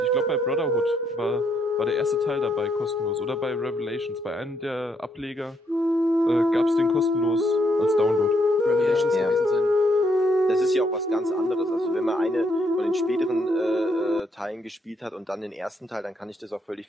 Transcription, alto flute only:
Already playing: B4
0.20 A#4
0.28 B4
0.38 A#4
0.44 B4
0.53 A#4
0.59 B4
0.69 A#4
1.21 G#4
5.68 E4
7.41 G#4
7.83 A4
7.95 G#4
8.07 A4
8.19 G#4
8.60 A#4
9.45 G#4
10.03 F#4
11.07 E4
11.18 F#4
11.24 E4
11.31 F#4
11.38 E4
11.46 F#4
11.54 E4
11.63 F#4
11.69 E4
11.78 F#4
11.86 E4
11.94 F#4
12.03 E4
12.11 F#4
12.18 E4
12.28 F#4
12.37 E4
12.43 F#4
12.50 E4
12.59 F#4
12.67 E4
12.75 F#4
12.84 E4
12.92 F#4
12.98 E4
13.07 F#4
13.17 E4
13.26 F#4
13.33 E4
13.40 F#4
13.50 E4
13.60 F#4
13.67 E4
13.74 F#4
13.79 E4
13.88 F#4
13.92 E4
14.01 F#4
14.09 E4

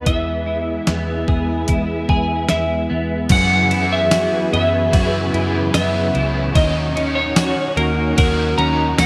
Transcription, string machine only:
0.07 G#3 B3 E4
3.31 F#3 C#4 E4 G#4 B4
6.55 D#4 F#4

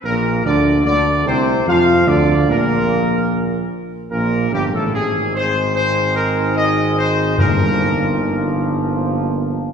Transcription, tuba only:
0.03 A#1
0.44 D2
0.85 D2
1.26 C2
1.66 F2
2.07 D2
2.49 A#1
4.12 A#1
4.52 G1
4.73 A1
4.94 G#1
7.37 G1

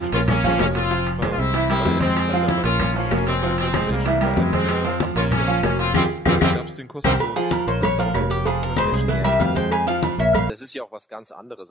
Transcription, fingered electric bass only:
0.12 A#1
0.59 F1
1.38 C2
1.85 F2
2.64 A#1
3.11 F1
3.89 C2
4.37 F2
5.16 A#1
5.63 F1
5.94 F2
6.26 F2
6.42 F2
7.04 C2
7.67 A#1
8.14 F1
8.93 C2
9.40 F2
10.18 A#1

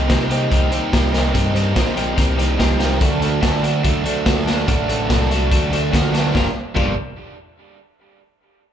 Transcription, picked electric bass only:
0.10 C3
0.51 C2
0.93 C2
1.35 G2
1.76 A#1
2.17 C2
2.60 C2
3.01 D2
3.43 D3
3.85 D2
4.26 D2
4.68 A1
5.10 C2
5.52 D2
5.93 D2
6.35 G1
6.76 G1

